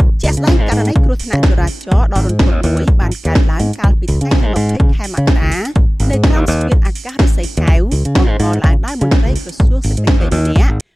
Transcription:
0.00 kick, closed hi-hat
0.24 C#2, open hi-hat
0.37 C#3, closed hi-hat
0.47 kick, snare, closed hi-hat
0.62 G#2
0.72 G#2, open hi-hat
0.85 closed hi-hat
0.95 C#3, kick, closed hi-hat
1.19 open hi-hat
1.33 C#3, closed hi-hat
1.43 kick, snare, closed hi-hat
1.58 C#2
1.67 open hi-hat
1.81 closed hi-hat
1.91 G#1, kick, closed hi-hat
2.06 muted fingered electric bass stroke
2.15 G#1, open hi-hat
2.29 G#2, closed hi-hat
2.39 kick, snare, closed hi-hat
2.53 D#2
2.63 D#2, open hi-hat
2.77 closed hi-hat
2.88 kick, closed hi-hat
3.01 G#1
3.12 open hi-hat
3.25 D#2, closed hi-hat
3.35 kick, snare, closed hi-hat
3.60 G#2, open hi-hat
3.73 closed hi-hat
3.84 C#2, kick, closed hi-hat
3.97 muted fingered electric bass stroke
4.08 C#2, open hi-hat
4.21 C#3, closed hi-hat
4.31 kick, snare, closed hi-hat
4.46 G#2
4.56 G#2, open hi-hat
4.69 closed hi-hat
4.80 C#3, kick, closed hi-hat
5.04 open hi-hat
5.17 C#3, closed hi-hat
5.27 kick, snare, closed hi-hat
5.42 C#2
5.52 open hi-hat
5.65 closed hi-hat
5.76 G#1, kick, closed hi-hat
5.90 muted fingered electric bass stroke
6.00 G#1, open hi-hat
6.13 G#2, closed hi-hat
6.24 kick, snare, closed hi-hat
6.37 D#2
6.48 D#2, open hi-hat
6.61 closed hi-hat
6.72 kick, closed hi-hat
6.85 open hi-hat
6.95 open hi-hat
7.09 closed hi-hat
7.19 kick, snare, closed hi-hat
7.43 muted fingered electric bass stroke, open hi-hat
7.57 D#2, closed hi-hat
7.68 C#2, kick, closed hi-hat
7.91 C#2, open hi-hat
8.05 C#3, closed hi-hat
8.15 kick, snare, closed hi-hat
8.29 G#2
8.40 G#2, open hi-hat
8.53 closed hi-hat
8.64 C#3, kick, closed hi-hat
8.88 open hi-hat
9.01 C#3, closed hi-hat
9.11 kick, snare, closed hi-hat
9.26 C#2
9.36 open hi-hat
9.49 closed hi-hat
9.60 G#1, kick, closed hi-hat
9.74 muted fingered electric bass stroke
9.84 G#1, open hi-hat
9.97 G#2, closed hi-hat
10.07 kick, snare, closed hi-hat
10.22 D#2
10.32 D#2, open hi-hat
10.45 closed hi-hat
10.56 kick, closed hi-hat
10.69 G#1

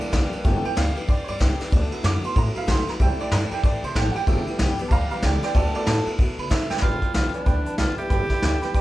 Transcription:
Already playing: A3 A#3 B3 D4 E4
0.00 E3 G3 B3 G4, muted upright bass stroke, ride
0.12 B1 G2 D3 E3 G3 B3 G4, kick, snare, ride
0.32 E3 G3 B3 G4, muted upright bass stroke, ride
0.44 G1 G2 D3 E3 G3 A3 B3 E4 G4, kick, ride
0.64 E3 G3 B3 G4 G5, muted upright bass stroke, ride
0.76 D2 G2 D3 E3 G3 B3 G4 F5, snare, ride
0.96 E3 G3 B3 G4, muted upright bass stroke, ride
1.07 E2 E3 G3 B3 G4 D5, kick, ride
1.24 B3 G4 C#5, ride
1.29 G2 E3 G3 D5
1.39 C2 G2 D3 E3 G3 B3 G4, kick, snare, ride
1.59 E3 G3 B3 G4, muted upright bass stroke, snare, ride
1.71 D2 D3 F#3 A3 B3 F#4, kick, ride
1.91 F#3 A3 B3 E4 F#4, muted upright bass stroke, ride
2.03 F#2 D3 F#3 A3 B3 F#4 D6, snare, ride
2.23 A3 B3 F#4 C6, muted upright bass stroke, ride
2.35 A2 F#3 A3 B3 F#4 A#5, kick, ride
2.54 F#3 A3 B3 E4 F#4 F5, muted upright bass stroke, ride
2.67 B1 D3 F#3 A3 B3 F#4 C6, kick, snare, ride
2.87 A3 B3 F#4 A#5, muted upright bass stroke, snare, ride
3.00 C2 C3 E3 A3 D4 E4 G4 G5, kick, ride
3.19 A3 E4 G4 D5, muted upright bass stroke, ride
3.31 G2 C3 E3 A3 E4 G4 A#5, snare, ride
3.51 A3 E4 G4 G5, muted upright bass stroke, ride
3.63 A2 E3 A3 E4 G4 D5, kick, ride
3.82 C3 A3 E4 G4 C5, ride
3.95 A1 C3 E3 A3 E4 G4 G5, kick, snare, ride
4.11 G4 F#5, muted upright bass stroke, ride
4.16 A3 E4 G5
4.27 G1 G2 D3 E3 G3 A3 B3 E4 G4, kick, ride
4.47 E3 G3 B3 G4, muted upright bass stroke, ride
4.59 B1 G2 D3 E3 G3 B3 G4, snare, ride
4.78 E3 G3 B3 G4, muted upright bass stroke, ride
4.88 D2 E3 F5 A5, kick, ride
4.92 G3 B3 G4 A#5
5.10 E3 G3 B3 G4 F5 A#5, muted upright bass stroke, ride
5.22 C#2 G2 D3 E3 G3 B3 G4 D5 G5, kick, snare, ride
5.43 E3 G3 B3 G4 D5 G5, muted upright bass stroke, snare, ride
5.54 D2 D3 F#3 A3 B3 F#4 A4 D5, kick, ride
5.74 F#3 A3 B3 E4 F#4 A4 D5, muted upright bass stroke, ride
5.86 A2 D3 F#3 A3 B3 F#4 A4 D5, snare, ride
6.05 A3 B3 F#4, muted upright bass stroke, ride
6.18 B2 F#3 A3 B3 F#4, kick, ride
6.37 D3 A3 B3 F#4 B5, ride
6.50 C3 D3 F#3 A3 B3 F#4 E5, kick, snare, ride
6.70 A3 B3 F#4 G5, muted upright bass stroke, snare
6.78 G1 G2 B4 D5, snare, closed hi-hat
6.82 D3 E3 G3 B3 E4 F4 G5, kick
7.02 E3 G3 B3 E4 B4 D5 G5, muted upright bass stroke, kick, closed hi-hat
7.13 B1 G2 D3 E3 G3 B3 E4 F4 B4 D5 G5, snare, closed hi-hat
7.33 E3 G3 B3 D4 E4 B4 D5 G5, muted upright bass stroke, closed hi-hat
7.46 D2 E3 G3 B3 E4 B4 D5 G5, kick, closed hi-hat
7.65 E3 G3 B3 E4 B4 D5 A5, muted upright bass stroke, closed hi-hat
7.77 B1 G2 D3 E3 G3 B3 E4 F4 B4 D5 G5, snare, closed hi-hat
7.97 E3 G3 B3 E4 G4 B4 D5 E5, muted upright bass stroke, closed hi-hat
8.10 G1 G2 D3 E3 G3 B3 E4 B4 D5 G5, kick, closed hi-hat
8.29 E3 G3 B3 E4 B4 D5 E5, muted upright bass stroke, kick, snare, closed hi-hat
8.42 D2 G2 D3 E3 G3 B3 E4 B4 D5 G5, snare, closed hi-hat
8.62 E3 G3 B3 E4 B4 D5 G5, muted upright bass stroke, snare, closed hi-hat
8.73 E2 E3 G3 B3 E4 B4 D5 G5, kick, closed hi-hat

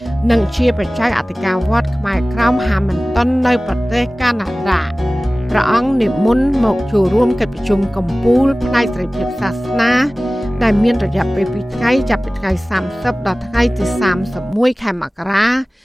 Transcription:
0.05 C#2 C#3
0.31 E3 G#3 C#4 E4
0.46 C#4 E4
0.57 D#2 G#2
0.83 E2 E3 G#3 C#4 E4
0.98 C#4 E4
1.09 F#2
1.35 F#3 A#3 C#4 F#4
1.61 C#2 G#2
1.87 A#2
2.12 B1 B2
2.39 F#3 B3 D#4 F#4
2.64 C#2 F#2
2.90 D#2 F#3 B3 D#4 F#4
3.16 E2
3.42 E3 G#3 B3 E4
3.68 B1 B2
3.94 E2
4.20 F#2
4.45 E2 E3 A#3 C#4 F#4
4.60 C#4 F#4
4.72 D#2 C#3
4.97 C#2 E3 A#3 C#4 F#4
5.23 B1 B2
5.49 F#3 B3 D#4 F#4
5.63 D#4 F#4
5.75 F#1 F#2
6.01 F#3 B3 D#4 F#4
6.27 F#1 F#2
6.53 F#3 A#3 C#4 F#4
6.79 C#2 C#3
7.05 F#3 A#3 C#4 F#4
7.19 C#4 F#4
7.31 F#1 F#2
7.57 F#1 F#3 A#3 C#4 F#4
7.71 C#4 F#4
7.82 G#1 C#3
8.08 A#1 F#3 A#3 C#4 F#4
8.23 C#4 F#4
8.34 B1 B2
8.61 F#3 B3 D#4 F#4
8.75 D#4 F#4
8.86 F#1 F#2
9.13 F#3 B3 D#4 F#4
9.27 D#4 F#4
9.38 B1 B2
9.64 F#3 B3 D#4 F#4
9.90 F#1 F#2
10.16 F#3 B3 D#4 F#4
10.42 F#1 F#2
10.67 F#3 A#3 C#4 F#4
10.94 C#2 C#3
11.20 F#3 A#3 C#4 F#4
11.35 C#4 F#4
11.46 B1 B2
11.72 D#3 A3 B3 F#4
11.86 B3 F#4
11.97 F#1 G#2
12.24 F#2
12.49 E2
12.75 E3 G#3 B3 E4
13.02 B1 G#2
13.28 A#2
13.54 B1 B2
13.80 F#3 B3 D#4 F#4
13.95 D#4 F#4
14.06 F#1 A#2
14.32 G#2

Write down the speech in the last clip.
និងជាបច្ច័យអធិការវត្តខ្មែរក្រោមហាមិនតុននៅប្រទេសកាណាដាព្រះអង្គនិមន្តមកចូលរួមកិច្ចប្រជុំកំពូលផ្នែកសេរីភាពសាសនា ដែលមានរយៈពេល2ថ្ងៃចាប់ពីថ្ងៃ 30ដល់ថ្ងៃទី 31ខែមករា